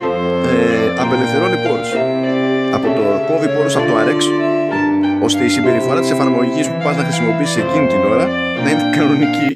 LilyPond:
<<
  \new Staff \with { instrumentName = "Violin" } { \time 6/8 \key f \major \tempo 4. = 63 c''4 d''8 g''4 f''8 | e''8 d''4 e''4 cis''8 | d''4 e''8 a''8 g''8 f''8 | e''4.~ e''16 f''16 g''16 f''16 e''16 d''16 |
c''4 d''8 g''4 f''8 | }
  \new Staff \with { instrumentName = "Flute" } { \time 6/8 \key f \major a'4. bes'4. | g'4. a'4. | f'4. d'4. | e'2~ e'16 r8. |
r4. d'4. | }
  \new Staff \with { instrumentName = "Lute" } { \time 6/8 \key f \major <c' f' a'>4. <d' f' bes'>4. | <c' e' g'>4. <a g' a'>4. | <a f' a'>4. <g' bes'>4. | <g' c''>2. |
<a f' c''>4. <bes f' d''>4. | }
  \new Staff \with { instrumentName = "Lute" } { \clef bass \time 6/8 \key f \major f,4. bes,4. | c4. cis4. | d4. g,4. | c4. e4. |
f,4. bes,4. | }
  \new Staff \with { instrumentName = "Cello" } { \clef bass \time 6/8 \key f \major f,4. bes,4. | c4. cis4. | d4. g,4. | c4. e4. |
f,4. bes,4. | }
>>